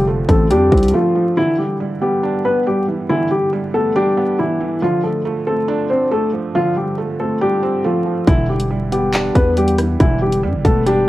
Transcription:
Already playing: F1 D3 F3 A3 C4 D4
0.07 A3
0.29 A1 A3 C4 A4, kick, closed hi-hat
0.50 F2 G3 D4 G4, closed hi-hat
0.72 C2 C4, kick, closed hi-hat
0.77 closed hi-hat
0.83 closed hi-hat
0.88 closed hi-hat
0.94 F3 A3 F4
1.15 F3
1.37 D3 E3 E4
1.58 E3 G3 G4
1.80 G3
2.01 G3 B3 G4
2.23 D4
2.45 B3 B4
2.66 G3 G4
2.88 E3
3.09 D3 E3 E4
3.31 E3 G3 G4
3.53 G3
3.74 A3 B3 A4
3.96 G3 D4 G4
4.17 B3
4.39 E3 G3 E4
4.60 E3
4.82 D3 F3 F4
5.03 F3 A3 A4
5.25 A3
5.47 A3 C4 A4
5.68 D4
5.90 C4 C5
6.12 A3 A4
6.33 F3
6.55 D3 F3 F4
6.76 F3 G3 G4
6.98 A3
7.20 A3 C4 A4
7.41 G3 D4 G4
7.63 C4
7.84 F3 A3 F4
8.06 F3
8.27 E1 D3 E3 E4, kick, closed hi-hat
8.49 E3 G3 G4
8.60 closed hi-hat
8.70 G3
8.92 G3 B3 G4, closed hi-hat
9.14 D4, clap, closed hi-hat
9.35 E2 B3 B4, kick, closed hi-hat
9.57 G3 G4, closed hi-hat
9.68 closed hi-hat
9.78 E3, cross-stick, closed hi-hat
10.00 E1 D3 E3 E4, kick, closed hi-hat
10.21 E3 G3 G4
10.32 closed hi-hat
10.43 G2 G3
10.54 E1
10.65 E1 A3 B3 A4, kick, closed hi-hat
10.86 G3 D4 G4, closed hi-hat

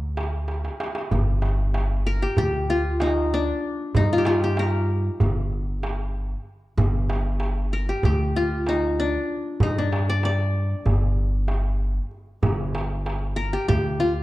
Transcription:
Already playing: D2 D4
0.17 darbuka tek
0.48 darbuka tek
0.65 darbuka ka
0.80 darbuka tek
0.95 darbuka ka
1.11 G1, darbuka dum
1.42 darbuka tek
1.74 darbuka tek
2.06 A#4, darbuka ka
2.22 G4
2.37 D2 G4, darbuka dum
2.68 F4, darbuka ka
3.00 D#4, darbuka tek
3.34 D4
3.95 G2 D#4, darbuka dum
4.13 F4
4.18 G4
4.25 F4, darbuka tek
4.44 G4
4.57 A#4, darbuka tek
4.89 darbuka ka
5.20 G1, darbuka dum
5.51 darbuka ka
5.83 darbuka tek
6.78 G1, darbuka dum
7.10 darbuka tek
7.40 darbuka tek
7.72 A#4, darbuka ka
7.89 G4
8.03 D2 G4, darbuka dum
8.34 F4, darbuka ka
8.67 D#4, darbuka tek
9.00 D4
9.60 G2 D#4, darbuka dum
9.78 D4
9.92 darbuka tek
10.09 D5
10.23 D5, darbuka tek
10.54 darbuka ka
10.85 G1, darbuka dum
11.17 darbuka ka
11.48 darbuka tek
12.11 darbuka ka
12.43 G1, darbuka dum
12.75 darbuka tek
13.06 darbuka tek
13.36 A#4, darbuka ka
13.53 G4
13.68 D2 G4, darbuka dum
14.00 F4, darbuka ka

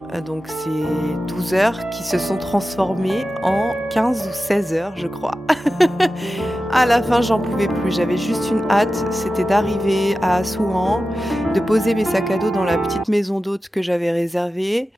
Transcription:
Already playing: C2 D#3 C4 G4 C5
0.49 A4
0.81 A#1 F3 D4 A#4
1.78 E5
2.11 B1 E3 B3 G#4 D5
2.77 A1 C#3 A#3 G4
3.10 C#5
3.46 D2 C#5
4.20 D5
4.96 D3 A3 F4
5.65 F3
6.22 G3
6.38 D1 D2 A3
6.74 F4 D5 A5
7.05 D1 D2 A#3
7.39 F4 D5 A5
7.53 C4
7.69 D1 D2 D4
8.02 F4 D5 A5
8.31 D1 D2 A3
8.64 F4 D5 A5
8.79 A#3
8.94 D1 D2 A3
9.30 G4 E5 A#5
9.61 D1 D2 G3
9.94 G4 E5 A#5
10.27 D1 D2
10.57 G4 E5 A#5
10.85 D1 D2 A#3
11.17 G4 E5 A#5
11.30 D4
11.44 C#1 C#2 E4
11.77 A4 G5 A5
12.06 C#1 C#2 F4
12.39 A4 G5 A5
12.53 G4
12.68 C#1 C#2 A4
12.99 A4 G5 A5

